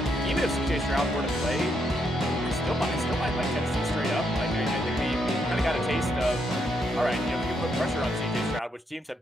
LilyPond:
<<
  \new Staff \with { instrumentName = "Lead electric guitar" } { \time 4/4 \key e \lydian \tempo 4 = 195 <e' e''>2. r4 | <b b'>8 <dis' dis''>4 <e' e''>8 <e' e''>8 <fis' fis''>8 <gis' gis''>8 <fis' fis''>8 | <e' e''>8 <e' e''>4 <b b'>2 r8 | <b b'>8 <dis' dis''>4 <e' e''>8 <e' e''>8 <fis' fis''>8 <gis' gis''>8 <fis' fis''>8 |
<dis' dis''>8 <dis' dis''>4 <ais ais'>2 r8 | \key b \mixolydian <b b'>8 <b b'>8 <cis' cis''>8 <dis' dis''>8 <dis' dis''>8 <b b'>8 <dis' dis''>8 <e' e''>8~ | <e' e''>8 <cis' cis''>8 <cis' cis''>8 <b b'>8 <a a'>4. r8 | }
  \new Staff \with { instrumentName = "Distorted electric guitar" } { \clef bass \time 4/4 \key e \lydian <cis gis cis'>2~ <cis gis cis'>8 <cis gis cis'>8 <cis gis cis'>4 | <e, b, e>4 <e, b, e>8 <e, b, e>8 <e, b, e>4 <e, b, e>8 <e, b, e>8 | <e, b, e>4 <e, b, e>8 <e, b, e>8 <e, b, e>4 <e, b, e>8 <e, b, e>8 | <a, e a>4 <a, e a>8 <a, e a>8 <a, e a>4 <a, e a>8 <a, e a>8 |
<b, fis b>4 <b, fis b>8 <b, fis b>8 <b, fis b>4 <b, fis b>8 <b, fis b>8 | \key b \mixolydian <b, fis b>4 <b, fis b>8 <b, fis b>8 <b, fis b>4 <b, fis b>8 <b, fis b>8 | <e, b, e>4 <e, b, e>8 <e, b, e>8 <a, e a>4 <a, e a>8 <a, e a>8 | }
  \new Staff \with { instrumentName = "Picked electric bass" } { \clef bass \time 4/4 \key e \lydian cis,8 cis,8 cis,8 cis,8 b,8 cis,8 cis,8 cis,8 | e,,4 e,8 e,,8 e,,8 e,,8 e,,8 b,,8 | e,,8 e,,8 cis,8 e,,8 e,,8 cis,8 e,,4 | a,,4 a,8 a,,8 a,,8 a,,8 a,,8 e,,8 |
b,,8 b,,8 gis,8 b,,8 b,,8 gis,8 b,,4 | \key b \mixolydian b,,8 b,,8 a,8 b,,8 b,,8 b,,8 b,,8 b,,8 | e,,8 e,,8 e,,8 e,,8 a,,8 a,,8 a,,8 fis,,8 | }
  \new DrumStaff \with { instrumentName = "Drums" } \drummode { \time 4/4 <cymc bd>8 cymc16 bd16 <cymc sn>8 cymc8 <cymc bd>8 cymc16 bd16 <cymc sn>8 cymc8 | <cymc bd>8 bd8 <cymc sn>4 <cymc bd>8 bd8 <cymc sn>4 | <cymc bd>8 bd8 <cymc sn>4 <cymc bd>8 bd8 <cymc sn>4 | <cymc bd>8 bd8 <cymc sn>4 <cymc bd>8 bd8 <cymc sn>4 |
<cymc bd>8 bd8 <cymc sn>4 <bd sn>8 tommh8 toml8 tomfh8 | <cymc bd>4 <hho sn>8 bd8 <hho bd>4 <hho sn>8 bd8 | <hho bd>4 <hho sn>8 bd8 <hho bd>4 <hho sn>8 bd8 | }
>>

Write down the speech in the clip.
Even if CJ Stroud were to play, I still might, I still might like Tennessee straight up. Like I, I think we we kind of got a taste of all right, you know, if you can put pressure on CJ Stroud, which teams have